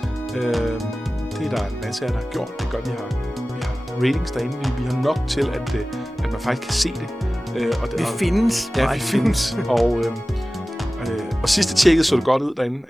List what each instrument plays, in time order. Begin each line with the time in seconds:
Already playing: string section B3 D#5 G#5 D#6
0.03 analog synth bass G#1, grand piano B3 D#4 G#4 B4, analog polysynth D#4, kick, closed hi-hat
0.16 closed hi-hat
0.29 analog synth bass G#2, closed hi-hat
0.42 analog polysynth D#4, closed hi-hat
0.54 analog synth bass G#1, kick, clap, closed hi-hat
0.67 closed hi-hat
0.80 analog synth bass G#2, analog polysynth D#4, closed hi-hat
0.93 grand piano B3 D#4 G#4 B4, closed hi-hat
1.06 analog synth bass G#1, kick, closed hi-hat
1.19 closed hi-hat
1.31 analog synth bass G#2, analog polysynth G#4, closed hi-hat
1.44 analog synth bass G#2, closed hi-hat
1.57 analog synth bass G#1, kick, clap, closed hi-hat
1.70 analog polysynth F#4, closed hi-hat
1.83 analog synth bass G#2, closed hi-hat
1.96 closed hi-hat
2.08 analog synth bass B1, grand piano C#4 D#4 F#4 B4, analog polysynth B4, string section F#5 C#6, kick, closed hi-hat
2.21 closed hi-hat
2.34 analog synth bass B2, closed hi-hat
2.47 analog polysynth A#4, closed hi-hat
2.60 analog synth bass B1, kick, clap, closed hi-hat
2.72 analog polysynth A#4, closed hi-hat
2.85 analog synth bass B2, closed hi-hat
2.98 grand piano C#4 D#4 F#4 B4, closed hi-hat
3.11 analog synth bass B1, analog polysynth G#4, kick, closed hi-hat
3.24 closed hi-hat
3.36 analog synth bass B2, closed hi-hat
3.49 analog synth bass B2, analog polysynth B4, closed hi-hat
3.62 analog synth bass B1, kick, clap, closed hi-hat
3.75 closed hi-hat
3.88 analog synth bass B2, analog polysynth A#4, closed hi-hat
4.01 closed hi-hat
4.13 analog synth bass B1, grand piano C#4 D#4 F#4 B4, analog polysynth G#4, kick, closed hi-hat
4.26 closed hi-hat
4.39 analog synth bass B2, closed hi-hat
4.52 analog polysynth G#4, closed hi-hat
4.65 analog synth bass B1, kick, clap, closed hi-hat
4.78 closed hi-hat
4.90 analog synth bass B2, analog polysynth F#4, closed hi-hat
5.03 grand piano C#4 D#4 F#4 B4, closed hi-hat
5.16 analog synth bass B1, kick, closed hi-hat
5.29 closed hi-hat
5.41 analog synth bass B2, grand piano C#4 D#4 F#4 B4, analog polysynth D#4, kick, closed hi-hat
5.54 analog synth bass B2, grand piano C#4 D#4 F#4 D#5, closed hi-hat
5.67 analog synth bass B1, kick, clap, closed hi-hat
5.80 analog polysynth D#4, closed hi-hat
5.93 analog synth bass B2, closed hi-hat
6.06 closed hi-hat
6.18 analog synth bass A#1, grand piano A#3 C#4 E4 A#4, analog polysynth A#4, string section A#4 C#5 E5 C#6, kick, closed hi-hat
6.31 closed hi-hat
6.44 analog synth bass A#2, closed hi-hat
6.57 analog polysynth G#4, closed hi-hat
6.70 analog synth bass A#1, kick, clap, closed hi-hat
6.82 analog polysynth G#4, closed hi-hat
6.95 analog synth bass A#2, closed hi-hat
7.08 grand piano A#3 C#4 E4 A#4, closed hi-hat
7.21 analog synth bass A#1, analog polysynth F#4, kick, closed hi-hat
7.34 closed hi-hat
7.47 analog synth bass A#2, closed hi-hat
7.59 analog synth bass A#2, analog polysynth A#4, closed hi-hat
7.72 analog synth bass A#1, kick, clap, closed hi-hat
7.85 closed hi-hat
7.98 analog synth bass A#2, analog polysynth G#4, closed hi-hat
8.11 closed hi-hat
8.24 analog synth bass A#1, grand piano A#3 C#4 E4 A#4, analog polysynth F#4, kick, closed hi-hat
8.36 closed hi-hat
8.49 analog synth bass A#2, closed hi-hat
8.62 analog polysynth F#4, closed hi-hat
8.75 analog synth bass A#1, kick, clap, closed hi-hat
8.88 closed hi-hat
9.00 analog synth bass A#2, analog polysynth E4, closed hi-hat
9.13 grand piano A#3 C#4 E4 A#4, closed hi-hat
9.26 analog synth bass A#1, kick, closed hi-hat
9.39 closed hi-hat
9.52 analog synth bass A#2, analog polysynth A#4, closed hi-hat
9.65 analog synth bass A#2, closed hi-hat
9.78 analog synth bass A#1, kick, clap, closed hi-hat
9.90 analog polysynth G#4, closed hi-hat
10.03 analog synth bass A#2, closed hi-hat
10.16 closed hi-hat
10.29 analog synth bass F#1, grand piano G#3 C#4 F#4 G#4, analog polysynth F#4, string section G#4 C#5 F#5, kick, closed hi-hat
10.42 closed hi-hat
10.54 analog synth bass F#2, closed hi-hat
10.67 analog polysynth E4, closed hi-hat
10.80 analog synth bass F#1, kick, clap, closed hi-hat
10.93 analog polysynth E4, closed hi-hat
11.06 analog synth bass F#2, closed hi-hat
11.18 grand piano G#3 C#4 F#4 G#4, closed hi-hat
11.31 analog synth bass F#1, analog polysynth D#4, kick, closed hi-hat
11.44 closed hi-hat
11.57 analog synth bass F#2, closed hi-hat
11.70 analog synth bass F#2, analog polysynth F#4, closed hi-hat
11.83 analog synth bass F#1, kick, clap, closed hi-hat
11.95 closed hi-hat
12.08 analog synth bass F#2, analog polysynth E4, closed hi-hat
12.21 closed hi-hat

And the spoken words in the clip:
Øhm, det er der en masse af jer, der har gjort. Det gør, vi har, vi har ratings derinde. Vi, vi har nok til, at, øh, at man faktisk kan se det. Øh, og, det vi og, findes. Ja, vi findes. og, øhm, øh, og sidste tjekket så det godt ud derinde.